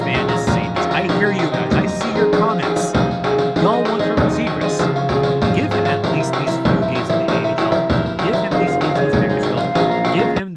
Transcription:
Already playing: A#2 C#4 F4
0.01 C#5 F5 A#5, pandeiro
0.14 G#3 C#4 F4, muted cavaquinho stroke, pandeiro, surdo
0.28 C#5 F5 A#5, pandeiro
0.47 F2 G#4 C#5 F5 A#5, pandeiro, surdo
0.63 pandeiro
0.76 G#3 C#4 F4 G#4 C#5 F5 A#5, pandeiro
0.89 C#5 F5 A#5, pandeiro
1.09 C3 A#3 D#4 G4 A#4 C5 D#5, pandeiro, surdo
1.24 A#4 C5 D#5, pandeiro
1.38 muted cavaquinho stroke, pandeiro
1.52 A#3 D#4 G4 A#4 C5 D#5, pandeiro
1.69 G2 D#4 A#4 C5 D#5, pandeiro, surdo
1.86 A#4 C5 D#5, pandeiro
2.01 pandeiro
2.13 C4 D#4 G#4 A#4 C5 D#5, pandeiro
2.31 F3 D#4 G#4 C5 F5, pandeiro, surdo
2.48 G#4 C5 F5, pandeiro
2.62 C4 D#4 G#4, muted cavaquinho stroke, pandeiro
2.76 G#4 C5 F5, pandeiro
2.93 C3 D#4 G#4 C5 F5, pandeiro, surdo
3.11 pandeiro
3.24 C4 D#4 G#4 C5 F5, pandeiro
3.38 G#4 C5 F5, pandeiro
3.56 G#3 C4 D#4 G#4 C5 D#5, pandeiro, surdo
3.72 G#4 C5 D#5, pandeiro
3.85 muted cavaquinho stroke, pandeiro
3.99 C4 D#4 G#4 C5 D#5, pandeiro
4.17 D#3 D#4 G#4 C5 D#5, pandeiro, surdo
4.34 G#4 C5 D#5, pandeiro
4.47 pandeiro
4.61 C4 F4 G#4 C5 D#5, pandeiro
4.79 C#3 F4 C5 C#5 F5, pandeiro, surdo
4.96 C5 C#5 F5, pandeiro
5.09 C4 F4 G#4, muted cavaquinho stroke, pandeiro, surdo
5.23 C5 C#5 F5, pandeiro
5.41 G#2 F4 C5 C#5 F5, pandeiro, surdo
5.58 pandeiro
5.71 C4 F4 G#4 C5 C#5 F5, pandeiro
5.85 C5 C#5 F5, pandeiro
6.03 C3 G3 A#3 E4 A#4 C5 E5, pandeiro, surdo
6.19 A#4 C5 E5, pandeiro
6.33 muted cavaquinho stroke, pandeiro
6.46 G3 A#3 E4 A#4 C5 E5, pandeiro
6.65 G2 E4 A#4 C5 E5, pandeiro, surdo
6.82 A#4 C5 E5, pandeiro
6.95 pandeiro
7.09 G3 A#3 E4 A#4 C5 E5, pandeiro
7.27 C3 E4 A#4 C5 E5, pandeiro, surdo
7.44 A#4 C5 E5, pandeiro
7.57 G3 A#3 E4, muted cavaquinho stroke, pandeiro
7.71 A#4 C5 E5, pandeiro
7.89 G2 E4 A#4 C5 E5, pandeiro, surdo
8.06 pandeiro
8.19 G3 A#3 E4 A#4 C5 E5, pandeiro
8.33 A#4 C5 E5, pandeiro
8.51 F1 F3 C4 D#4 G#4 C5 F5, pandeiro, surdo
8.67 G#4 C5 F5, pandeiro
8.80 muted cavaquinho stroke, pandeiro
8.94 F1 C4 D#4 G#4 C5 C#5 F5, pandeiro
9.12 G#1 C3 D#4 G#4 C5 F5, pandeiro, surdo
9.28 C4 D#4 G#4 C5 F5, pandeiro
9.43 D#5, pandeiro
9.56 G#4 C5 F5, pandeiro
9.74 A#1 A#2 G#3 C#4 F4 G#4 C#5 F5 A#5, pandeiro, surdo
9.90 C#5 F5 A#5, pandeiro
10.04 muted cavaquinho stroke, pandeiro
10.17 A#2 G#3 C#4 F4 C#5 F5 A#5, pandeiro
10.35 F2 G#4 C#5 F5 A#5, pandeiro, surdo

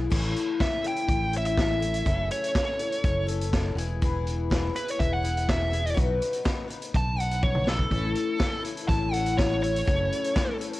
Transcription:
Already playing: B3 E4 G#4
0.10 A1 A2 E3 A3 C#4 E4 A4, kick, crash
0.36 closed hi-hat
0.60 A3 C#4 E4 A4 E5, kick, snare, closed hi-hat
0.83 A3 C#4 E4 A4, closed hi-hat
0.88 G5
0.96 closed hi-hat
1.08 A1, kick, closed hi-hat
1.32 A3 C#4 E4 A4, closed hi-hat
1.38 E5
1.45 E5, closed hi-hat
1.58 kick, snare, closed hi-hat
1.80 A3 C#4 E4 A4, closed hi-hat
1.94 closed hi-hat
2.05 F#1 F#2 C#3 E3 A3 C#4 A4, kick, closed hi-hat
2.31 C#5, closed hi-hat
2.44 closed hi-hat
2.55 E3 A3 C#4 A4, kick, snare, closed hi-hat
2.79 E3 A3 C#4 A4, closed hi-hat
2.92 closed hi-hat
3.04 F#1, kick, closed hi-hat
3.27 E3 A3 C#4 A4, closed hi-hat
3.41 closed hi-hat
3.53 kick, snare, closed hi-hat
3.75 E1 E4 G#4, closed hi-hat
3.80 B3
4.02 E3 B3 E4 G#4, kick, closed hi-hat
4.27 closed hi-hat
4.50 E3 B3 E4 G#4, kick, snare, closed hi-hat
4.74 B3 E4 G#4 B4, closed hi-hat
4.88 C#5, closed hi-hat
4.99 E1 E5, kick, closed hi-hat
5.13 F#5
5.23 B3 E4 G#4, closed hi-hat
5.37 closed hi-hat
5.49 E5, kick, snare, closed hi-hat
5.71 B3 E4 G#4, closed hi-hat
5.87 closed hi-hat
5.94 B1 B2 F#3 B3 D#4 B4, kick, closed hi-hat
6.22 closed hi-hat
6.33 closed hi-hat
6.43 F#3 B3 D#4 B4, kick, snare, closed hi-hat
6.68 B3 D#4 B4, closed hi-hat
6.82 closed hi-hat
6.94 B1 A5, kick, closed hi-hat
7.17 B3 D#4 B4 F#5, closed hi-hat
7.31 closed hi-hat
7.43 C#5, kick, high tom
7.55 mid tom
7.66 B3 D#4 A4 B4, snare
7.79 kick
7.91 A1 A2 E3 A3 C#4 E4 A4, kick, closed hi-hat
8.15 closed hi-hat
8.38 A3 C#4 E4 A4, kick, snare, closed hi-hat
8.61 A3 C#4 E4 A4, closed hi-hat
8.77 closed hi-hat
8.88 A1 A5, kick, snare, closed hi-hat
9.11 A3 C#4 E4 A4 F#5, closed hi-hat
9.26 closed hi-hat
9.37 C#5, kick, snare, closed hi-hat
9.61 A3 C#4 E4 A4 C#5, closed hi-hat
9.76 closed hi-hat
9.84 F#1 F#2 C#3 E3 A3 C#4 A4, kick, closed hi-hat
10.12 closed hi-hat
10.24 closed hi-hat
10.34 E3 A3 C#4 A4, kick, snare, closed hi-hat
10.58 E3 A3 C#4 A4, closed hi-hat
10.73 closed hi-hat

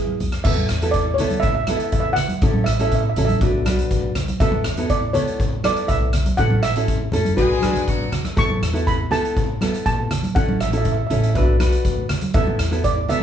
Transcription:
Already playing: B3 E4 G#4
0.07 high conga
0.20 B1, closed hi-hat, high conga, low conga
0.32 E2, cross-stick, closed hi-hat
0.44 E2 B3 E4 A4 E5, kick, crash
0.57 high conga
0.69 E2, cross-stick, closed hi-hat
0.82 B3 E4 A4, closed hi-hat
0.91 D5, kick, closed hi-hat
1.14 C#5
1.18 C#2 B3 E4 A4, closed hi-hat, low conga
1.30 closed hi-hat, high conga
1.40 E5, kick, closed hi-hat
1.48 E5
1.55 E5
1.64 E5, cross-stick, closed hi-hat
1.68 B3 E4 A4 E5, high conga
1.77 E5, closed hi-hat
1.84 E5
1.92 E2 E5, kick, closed hi-hat
2.00 E5
2.13 F#5, cross-stick, closed hi-hat, low conga
2.28 closed hi-hat, high conga
2.42 A1 C#4 E4 A4, kick, closed hi-hat
2.53 high conga
2.64 A1 E5, cross-stick, closed hi-hat
2.73 E5
2.79 C#4 E4 A4 E5, closed hi-hat
2.88 E5, kick, closed hi-hat
2.95 E5
3.01 E5
3.10 E5
3.16 A1 C#4 E4 A4 E5, closed hi-hat, low conga
3.25 E5, closed hi-hat, high conga
3.41 B1 D4 F#4 B4, kick, closed hi-hat
3.65 D4 F#4 B4, cross-stick, closed hi-hat, high conga
3.79 closed hi-hat
3.91 B1, kick, closed hi-hat
4.15 cross-stick, closed hi-hat, low conga
4.28 closed hi-hat, high conga
4.40 E2 B3 E4 A4 E5, kick, closed hi-hat
4.52 high conga
4.64 E2, cross-stick, closed hi-hat
4.77 B3 E4 A4, closed hi-hat
4.90 D5, kick, closed hi-hat
5.13 C#2 B3 E4 A4 C#5, closed hi-hat, low conga
5.28 closed hi-hat
5.40 kick, closed hi-hat
5.64 B3 E4 A4 D5, cross-stick, closed hi-hat, high conga
5.76 closed hi-hat
5.88 B1 E5, kick, closed hi-hat
6.13 cross-stick, closed hi-hat, low conga
6.26 closed hi-hat, high conga
6.37 A1 C#4 E4 A4 F#5, kick, closed hi-hat
6.50 high conga
6.63 A1 E5, cross-stick, closed hi-hat
6.76 C#4 E4 A4, closed hi-hat
6.88 kick, closed hi-hat
7.12 F#1 C#4 E4 A4, closed hi-hat, high conga, low conga
7.25 closed hi-hat, high conga
7.36 B1 G#3 D4 F#4 G#4 B4, kick, closed hi-hat
7.62 D4 F#4 B4, cross-stick, closed hi-hat, high conga
7.74 closed hi-hat, low conga
7.88 B1 F#3 F#4, kick, closed hi-hat
8.12 cross-stick, closed hi-hat, low conga
8.24 cross-stick, closed hi-hat, high conga
8.36 E2 B3 E4 A4 C#6, kick, closed hi-hat
8.50 high conga
8.62 E2, cross-stick, closed hi-hat
8.73 B3 E4 A4, closed hi-hat
8.87 B5, kick, closed hi-hat
9.11 C#2 B3 E4 A4 A5, closed hi-hat, low conga
9.25 closed hi-hat
9.37 kick, closed hi-hat
9.61 B3 E4 A4, cross-stick, closed hi-hat, high conga
9.74 closed hi-hat
9.86 A#1 A5, kick, closed hi-hat
10.11 cross-stick, closed hi-hat, low conga
10.23 closed hi-hat, high conga
10.35 A1 C#4 E4 A4 F#5, kick, closed hi-hat
10.49 high conga
10.60 A1 E5, cross-stick, closed hi-hat
10.71 C#4 E4 A4 E5, closed hi-hat
10.78 E5
10.85 E5, kick, closed hi-hat
10.93 E5
10.98 E5
11.07 C#4 E4 E5, closed hi-hat, low conga
11.11 A1 A4 E5
11.21 E5, closed hi-hat
11.30 E5
11.35 B1 D4 F#4 B4 E5, kick, closed hi-hat
11.43 E5
11.60 D4 F#4 B4, cross-stick, closed hi-hat, high conga
11.72 closed hi-hat
11.85 D2, kick, closed hi-hat
12.09 cross-stick, closed hi-hat, low conga
12.21 closed hi-hat, high conga
12.34 E2 B3 E4 A4 E5, kick, closed hi-hat
12.47 high conga
12.59 E2, cross-stick, closed hi-hat
12.71 B3 E4 A4, closed hi-hat
12.84 D5, kick, closed hi-hat
13.08 C#2 B3 E4 A4 E5, closed hi-hat, low conga

